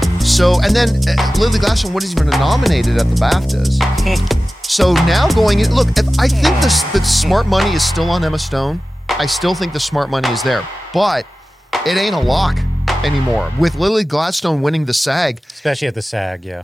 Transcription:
0.02 fretless electric bass F2, kick, shaker
0.20 fretless electric bass A#1, shaker
0.36 shaker
0.54 shaker
0.69 fretless electric bass C2, shaker
0.87 shaker
1.02 shaker
1.19 clap, shaker
1.34 fretless electric bass F1, shaker
1.52 shaker
1.67 fretless electric bass F1, kick, shaker
1.85 shaker
2.01 shaker
2.17 fretless electric bass C2, kick, shaker
2.33 clap, shaker
2.51 shaker
2.66 fretless electric bass F2, kick, shaker
2.83 fretless electric bass A#1, shaker
2.99 shaker
3.16 shaker
3.32 fretless electric bass C2, kick, shaker
3.49 shaker
3.65 shaker
3.82 clap, shaker
3.98 fretless electric bass F1, shaker
4.16 shaker
4.31 fretless electric bass F1, kick, shaker
4.48 shaker
4.64 shaker
4.81 fretless electric bass C2, kick, shaker
4.97 clap, shaker
5.15 shaker
5.30 fretless electric bass F2, kick, shaker
5.47 fretless electric bass A#1, shaker
5.64 shaker
5.81 shaker
5.96 fretless electric bass C2, shaker
6.14 shaker
6.29 shaker
6.46 clap, shaker
6.62 fretless electric bass D#2, shaker
6.80 shaker
6.95 fretless electric bass F1
7.61 clap
9.10 clap
10.25 clap
11.74 clap
12.22 fretless electric bass F1
12.89 clap

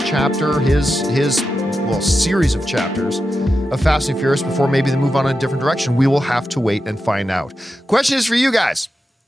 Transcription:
Already playing: string machine G3 A#3 F4 A4, synth texture A5
0.00 shaker
0.14 tine electric piano G3 A#3
0.18 tine electric piano D4 F4 A4, high conga, shaker
0.34 shaker
0.52 low conga, shaker
0.68 kick, shaker
0.88 high conga, low conga, shaker
1.00 tine electric piano G3 A#3 D4 F4, shaker
1.05 tine electric piano A4
1.23 shaker
1.37 snare, shaker
1.54 tine electric piano G3 A#3 D4 F4
1.58 tine electric piano C5, shaker
1.73 shaker
1.92 low conga, shaker
2.05 tine electric piano G3 A#3 D4 F4, kick, high conga, shaker
2.09 tine electric piano A4
2.28 shaker
2.42 kick, shaker
2.62 shaker
2.77 snare, shaker
2.95 tine electric piano G3 A#3 D4 F4 A4, high conga, shaker
3.12 shaker
3.32 shaker
3.41 tine electric piano G3 C4
3.46 string machine F3 G4 A4 E5, tine electric piano E4, kick
3.50 tine electric piano F4 A4
3.76 tine electric piano G3 C4
3.81 tine electric piano E4 F4, kick
3.87 tine electric piano A4

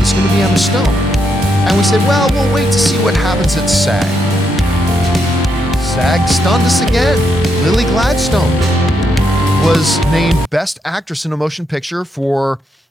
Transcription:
Already playing: clean electric guitar G2
0.00 fingered electric bass G2, distorted electric guitar G2 D3 G3, clean electric guitar D3 G3 A#3 D4 G4, twelve-string acoustic guitar A#3
0.27 twelve-string acoustic guitar A#3, soft synth lead F5, open hi-hat
0.43 snare
0.56 twelve-string acoustic guitar A#3, snare, open hi-hat
0.84 clean electric guitar G2 D3 G3 A#3 D4 G4, twelve-string acoustic guitar D4, kick, open hi-hat
1.13 twelve-string acoustic guitar G4, soft synth lead G5, kick, open hi-hat
1.42 fingered electric bass G2, twelve-string acoustic guitar D4, open hi-hat
1.70 clean electric guitar G2 D3 G3 A#3 D4 G4, fingered electric bass G2, twelve-string acoustic guitar G4, snare, open hi-hat
2.00 distorted electric guitar G2 D3 G3, twelve-string acoustic guitar A#3, open hi-hat
2.28 clean electric guitar G2 D3 G3 A#3 D4 G4, fingered electric bass G2, distorted electric guitar G2 D3, twelve-string acoustic guitar A#3, soft synth lead A#4, kick, open hi-hat
2.32 distorted electric guitar G3
2.57 twelve-string acoustic guitar A#3, open hi-hat
2.86 twelve-string acoustic guitar A#3, snare, open hi-hat
3.15 clean electric guitar G2 D3 G3 A#3 D4 G4, twelve-string acoustic guitar D4, soft synth lead C5, kick, open hi-hat
3.44 twelve-string acoustic guitar G4, soft synth lead D5, kick, open hi-hat
3.73 fingered electric bass G2, twelve-string acoustic guitar D4, open hi-hat
4.01 clean electric guitar G2 D3 G3 A#3 D4 G4, fingered electric bass G2, twelve-string acoustic guitar G4, snare, open hi-hat
4.30 distorted electric guitar G2 D3 G3, twelve-string acoustic guitar A#3, open hi-hat
4.58 distorted electric guitar F2 C3 F3, fingered electric bass F2, clean electric guitar F3 A3 C4 G4, twelve-string acoustic guitar F3, kick, open hi-hat
4.87 twelve-string acoustic guitar A3, soft synth lead F5, open hi-hat
5.02 snare
5.15 twelve-string acoustic guitar F3, snare, open hi-hat
5.44 clean electric guitar F3 A3 C4 G4, twelve-string acoustic guitar C4, kick, open hi-hat
5.71 twelve-string acoustic guitar G4, soft synth lead G5, kick, open hi-hat
6.01 fingered electric bass F2, twelve-string acoustic guitar C4, open hi-hat
6.29 fingered electric bass F2, clean electric guitar F3 A3 C4 G4, twelve-string acoustic guitar G4, snare, open hi-hat
6.59 distorted electric guitar F2 C3 F3, twelve-string acoustic guitar A3, open hi-hat
6.86 distorted electric guitar F2 C3 F3, fingered electric bass F2, clean electric guitar F3 A3 C4 G4, twelve-string acoustic guitar F3, soft synth lead A4, kick, open hi-hat
7.17 twelve-string acoustic guitar A3, open hi-hat
7.45 twelve-string acoustic guitar F3, snare, open hi-hat
7.73 clean electric guitar F3 A3 C4 G4, twelve-string acoustic guitar C4, soft synth lead A#4, kick, open hi-hat
8.02 twelve-string acoustic guitar G4, soft synth lead C5, kick, open hi-hat
8.31 fingered electric bass D#2, twelve-string acoustic guitar C4, open hi-hat
8.58 fingered electric bass F2, clean electric guitar F3 A3 C4 G4, twelve-string acoustic guitar G4, snare
8.88 distorted electric guitar F2 C3 F3, fingered electric bass G2, twelve-string acoustic guitar A3, mid tom
9.03 floor tom
9.16 distorted electric guitar G2 D3 G3, clean electric guitar G2 D3 G3 A#3 D4 G4, fingered electric bass G2, twelve-string acoustic guitar A#3, soft synth lead C6, kick, open hi-hat
9.46 twelve-string acoustic guitar A#3, open hi-hat
9.62 snare
9.75 twelve-string acoustic guitar A#3, soft synth lead A#5, snare, open hi-hat
10.02 clean electric guitar G2 D3 G3 A#3 D4 G4, twelve-string acoustic guitar D4, kick, open hi-hat
10.31 twelve-string acoustic guitar G4, soft synth lead A#5, kick, open hi-hat

